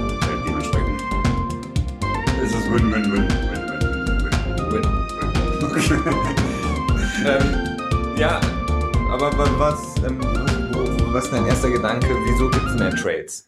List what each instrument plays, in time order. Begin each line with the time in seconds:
Already playing: analog synth bass G1, string machine C3 G3 A#3 C4 F4, analog synth lead D6
0.09 clean electric guitar D4, closed hi-hat
0.21 analog synth bass A#1, kick, snare, clap, closed hi-hat, muted conga, high conga
0.34 clean electric guitar C4, muted conga, high conga
0.47 analog synth bass D2, fm electric piano A#3 C4 F4 A4, closed hi-hat, low conga
0.60 clean electric guitar A#3, closed hi-hat
0.73 analog synth bass G1, clean electric guitar A#3, analog synth lead C6, kick, closed hi-hat
0.87 muted conga
0.99 muted clean electric guitar stroke, closed hi-hat
1.11 analog synth bass G1, clean electric guitar D4, closed hi-hat, high conga
1.24 analog synth bass F1, fm electric piano A#3 C4 F4 A#4, clean electric guitar C4, kick, snare, clap, closed hi-hat, muted conga
1.37 closed hi-hat, muted conga
1.50 muted clean electric guitar stroke, closed hi-hat, high conga, low conga
1.63 clean electric guitar C4, closed hi-hat
1.75 clean electric guitar D4, kick, closed hi-hat, muted conga, high conga
1.88 muted clean electric guitar stroke, closed hi-hat, muted conga
2.01 analog synth bass G1, analog synth lead C6, closed hi-hat, high conga
2.14 clean electric guitar D4, fm electric piano F4 A#4, analog synth lead A#5, closed hi-hat
2.26 analog synth bass A#1, fm electric piano A#3 C4 F4 A4, clean electric guitar C4, kick, snare, clap, closed hi-hat, muted conga, high conga
2.40 high conga
2.52 analog synth bass G#1, string machine D#3 F3 G#3 C4, fm electric piano C4 D#4 F4 A#4, muted clean electric guitar stroke, closed hi-hat, low conga
2.65 clean electric guitar C4, closed hi-hat
2.78 clean electric guitar A#3, analog synth lead D6, kick, closed hi-hat
2.92 analog synth lead F6
3.04 clean electric guitar D4, closed hi-hat
3.16 analog synth bass G#1, fm electric piano C4 D#4 F4 A#4, analog synth lead G6, muted clean electric guitar stroke, closed hi-hat, high conga
3.29 analog synth bass G#1, clean electric guitar C4, kick, snare, clap, closed hi-hat
3.42 fm electric piano C4 D#4 F4 A#4, muted clean electric guitar stroke, closed hi-hat, muted conga
3.54 analog synth lead F6, closed hi-hat, high conga, low conga
3.68 clean electric guitar C4, closed hi-hat
3.81 fm electric piano C4 D#4 F4 A#4, muted clean electric guitar stroke, kick, closed hi-hat, muted conga, high conga
3.93 closed hi-hat
4.06 analog synth bass G1, clean electric guitar A#3, closed hi-hat, high conga
4.19 clean electric guitar D4, closed hi-hat
4.32 analog synth bass G#1, kick, snare, clap, closed hi-hat, muted conga, high conga
4.45 clean electric guitar C4, high conga
4.57 analog synth bass D#2, fm electric piano C4 D#4 F4 G4, string machine G4, analog synth lead D#6, muted clean electric guitar stroke, closed hi-hat, low conga
4.71 clean electric guitar A#3, closed hi-hat
4.83 analog synth bass G#1, clean electric guitar G#3, kick, closed hi-hat
4.97 muted conga
5.09 muted clean electric guitar stroke, closed hi-hat
5.22 analog synth bass G#1, clean electric guitar D4, closed hi-hat, high conga
5.34 analog synth bass G1, fm electric piano C4 D#4 F4 A#4, clean electric guitar C4, kick, snare, clap, closed hi-hat
5.48 closed hi-hat, muted conga
5.60 muted clean electric guitar stroke, closed hi-hat, high conga, low conga
5.73 clean electric guitar C4, closed hi-hat
5.86 clean electric guitar D4, analog synth lead D6, kick, closed hi-hat, muted conga, high conga
5.98 muted clean electric guitar stroke, closed hi-hat, muted conga
6.12 analog synth bass G#1, analog synth lead C6, closed hi-hat, high conga
6.24 clean electric guitar D4, fm electric piano F4 A#4, analog synth lead A#5, closed hi-hat
6.37 analog synth bass A#1, fm electric piano C4 D#4 F4 A#4, clean electric guitar C4, analog synth lead D6, kick, snare, clap, closed hi-hat, muted conga, high conga
6.50 high conga
6.63 analog synth bass D2, muted clean electric guitar stroke, open hi-hat, low conga
6.75 clean electric guitar C4, analog synth lead C6, closed hi-hat
6.88 analog synth bass G1, string machine C3 G3 A#3 F4 A4, clean electric guitar A#3, analog synth lead F6, kick, closed hi-hat, muted conga
7.02 analog synth lead G6
7.14 clean electric guitar D4, closed hi-hat
7.27 analog synth bass G1, fm electric piano A#3 C4 F4 A4, analog synth lead F6, muted clean electric guitar stroke, closed hi-hat, high conga
7.40 analog synth bass F1, clean electric guitar C4, analog synth lead F6, kick, snare, clap, closed hi-hat, muted conga
7.52 fm electric piano A#3 C4 F4 A4, analog synth lead G6, muted clean electric guitar stroke, closed hi-hat
7.65 closed hi-hat, high conga, low conga
7.78 clean electric guitar C4, analog synth lead D#6, closed hi-hat
7.91 fm electric piano A#3 C4 F4 A4, analog synth lead D6, muted clean electric guitar stroke, kick, closed hi-hat, muted conga, high conga
8.04 closed hi-hat
8.17 analog synth bass G1, clean electric guitar A#3, closed hi-hat, high conga
8.30 clean electric guitar D4, closed hi-hat
8.42 analog synth bass A#1, kick, snare, clap, closed hi-hat, muted conga, high conga
8.55 clean electric guitar C4, muted conga, high conga
8.68 analog synth bass D2, fm electric piano A#3 C4 F4 A4, muted clean electric guitar stroke, closed hi-hat, low conga
8.81 clean electric guitar A#3, closed hi-hat
8.94 analog synth bass G1, clean electric guitar A#3, analog synth lead C6, kick, closed hi-hat
9.19 muted clean electric guitar stroke, closed hi-hat
9.32 analog synth bass G1, clean electric guitar D4, closed hi-hat, high conga
9.45 analog synth bass F1, fm electric piano A#3 C4 F4 A4, clean electric guitar C4, kick, snare, clap, closed hi-hat
9.58 closed hi-hat
9.70 muted clean electric guitar stroke, closed hi-hat, high conga, low conga
9.83 clean electric guitar C4, closed hi-hat
9.96 clean electric guitar D4, kick, closed hi-hat, muted conga, high conga
10.09 muted clean electric guitar stroke, closed hi-hat
10.19 analog synth bass G1, analog synth lead C#6 D6, closed hi-hat, high conga
10.34 clean electric guitar D4, fm electric piano F4 A4, analog synth lead F6, closed hi-hat
10.47 analog synth bass A#1, fm electric piano A#3 C4 F4 G4, clean electric guitar C4, kick, snare, clap, closed hi-hat, muted conga, high conga
10.61 high conga
10.73 analog synth bass G#1, string machine F3 G#3 D#4, fm electric piano C4 D#4 F4 A#4, analog synth lead D6, muted clean electric guitar stroke, closed hi-hat, low conga
10.86 clean electric guitar C4, closed hi-hat
10.99 clean electric guitar A#3, kick, closed hi-hat, muted conga
11.24 clean electric guitar D4, closed hi-hat
11.37 analog synth bass G#1, fm electric piano C4 D#4 F4 A#4, closed hi-hat, high conga
11.50 analog synth bass G#1, clean electric guitar C4, kick, snare, clap, closed hi-hat, muted conga
11.63 fm electric piano C4 D#4 F4 A#4, closed hi-hat, muted conga
11.75 closed hi-hat, high conga, low conga
11.88 clean electric guitar C4, closed hi-hat
12.01 fm electric piano C4 D#4 F4 G4, analog synth lead C6, kick, closed hi-hat, muted conga, high conga
12.14 analog synth lead C6, closed hi-hat
12.27 analog synth bass G1, clean electric guitar A#3, closed hi-hat, high conga
12.40 clean electric guitar D4, analog synth lead D6, closed hi-hat
12.52 analog synth bass G#1, analog synth lead D#6, kick, snare, clap, closed hi-hat, muted conga, high conga
12.65 clean electric guitar C4, analog synth lead F6, muted conga, high conga
12.78 analog synth bass D#2, fm electric piano C4 D#4 F4 A#4, string machine G4, muted clean electric guitar stroke, closed hi-hat, low conga
12.91 clean electric guitar A#3, analog synth lead G6, closed hi-hat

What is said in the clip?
Äh, dementsprechend, ja. Es ist Win, Win, Win, Win, Win, Win, Win. Win. Win. ähm, ja, aber wa- was, ähm, was, wo, wo, was ist dein erster Gedanke? Wieso gibt es mehr Trades?